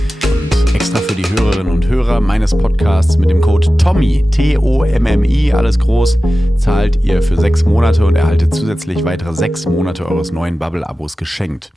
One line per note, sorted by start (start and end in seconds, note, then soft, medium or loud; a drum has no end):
0.00 0.20 D#3 medium
0.00 0.20 C4 medium
0.00 0.20 G#4 medium
0.10 closed hi-hat medium
0.23 0.36 G#1 loud
0.23 0.50 D#3 medium
0.23 0.50 C4 medium
0.23 0.50 G#4 medium
0.23 0.36 A#4 medium
0.23 snare loud
0.23 clap loud
0.23 closed hi-hat medium
0.23 high bongo soft
0.23 low bongo medium
0.51 0.75 A#1 loud
0.51 0.78 F3 medium
0.51 0.78 C#4 medium
0.51 0.65 G#4 medium
0.51 0.79 A#4 loud
0.51 kick medium
0.51 snare medium
0.51 closed hi-hat medium
0.51 high bongo medium
0.67 snare medium
0.67 closed hi-hat medium
0.67 high bongo soft
0.80 1.02 F3 medium
0.80 1.02 C#4 medium
0.80 1.02 A#4 medium
0.80 snare medium
0.80 closed hi-hat medium
0.80 high bongo medium
0.95 1.07 A#4 medium
0.95 snare medium
0.95 high bongo medium
1.09 snare medium
1.09 closed hi-hat medium
1.24 snare medium
1.37 1.50 A#1 medium
1.37 1.59 F3 medium
1.37 1.59 C#4 medium
1.37 1.50 A#4 medium
1.37 1.59 A#4 medium
1.37 snare loud
1.37 closed hi-hat medium
1.37 low bongo medium
1.52 snare loud
1.52 high bongo medium
1.66 2.76 F1 medium
1.66 1.87 F3 medium
1.66 1.87 C4 medium
1.66 1.88 G#4 loud
2.10 2.30 F3 medium
2.10 2.30 C4 medium
2.10 2.21 G#4 medium
2.10 2.31 G#4 medium
2.52 2.73 F3 medium
2.52 2.73 C4 medium
2.52 2.73 G#4 medium
2.52 2.65 A#4 medium
2.80 3.91 D#2 medium
2.80 3.07 D#3 medium
2.80 3.07 A#3 medium
2.80 2.93 G#4 medium
2.80 3.07 G#4 loud
3.09 3.30 D#3 medium
3.09 3.30 A#3 medium
3.09 3.31 G#4 medium
3.24 3.35 A#4 medium
3.37 3.79 G#4 medium
3.66 3.93 D#3 medium
3.66 3.93 A#3 medium
3.66 3.93 G#4 medium
3.95 5.05 G#1 medium
3.95 4.16 D#3 medium
3.95 4.16 C4 medium
3.95 4.16 G#4 loud
4.38 4.59 D#3 medium
4.38 4.59 C4 medium
4.38 4.50 G#4 medium
4.38 4.59 G#4 medium
4.80 5.02 D#3 medium
4.80 5.02 C4 medium
4.80 5.02 G#4 medium
4.80 4.93 A#4 medium
5.09 6.19 A#1 medium
5.09 5.30 F3 medium
5.09 5.30 C#4 medium
5.09 5.22 G#4 medium
5.09 5.30 A#4 loud
5.53 5.73 F3 medium
5.53 5.73 C#4 medium
5.53 5.64 A#4 medium
5.53 5.73 A#4 medium
5.95 6.08 A#4 medium
6.23 7.34 F1 medium
6.23 6.45 F3 medium
6.23 6.45 C4 medium
6.23 6.45 G#4 loud
6.67 6.88 F3 medium
6.67 6.88 C4 medium
6.67 6.78 G#4 medium
6.67 6.88 G#4 medium
7.09 7.30 F3 medium
7.09 7.30 C4 medium
7.09 7.31 G#4 medium
7.09 7.22 A#4 medium
7.37 8.48 D#2 medium
7.37 7.64 D#3 medium
7.37 7.64 A#3 medium
7.37 7.51 G#4 medium
7.37 7.64 G#4 loud
7.66 7.87 D#3 medium
7.66 7.88 A#3 medium
7.66 7.88 G#4 medium
7.82 7.93 A#4 medium
7.95 8.36 G#4 medium
8.23 8.50 D#3 medium
8.23 8.50 A#3 medium
8.23 8.50 G#4 medium
8.52 8.73 D#3 medium
8.52 8.73 C4 medium
8.52 8.73 G#4 loud
8.95 9.16 D#3 medium
8.95 9.16 C4 medium
8.95 9.16 G#4 medium
8.95 9.07 G#4 medium
9.37 9.59 D#3 medium
9.37 9.59 C4 medium
9.37 9.59 G#4 medium
9.37 9.51 A#4 medium
9.66 9.87 F3 medium
9.66 9.87 C#4 medium
9.66 9.79 G#4 medium
9.66 9.88 A#4 loud
10.10 10.30 F3 medium
10.10 10.30 C#4 medium
10.10 10.21 A#4 medium
10.10 10.30 A#4 medium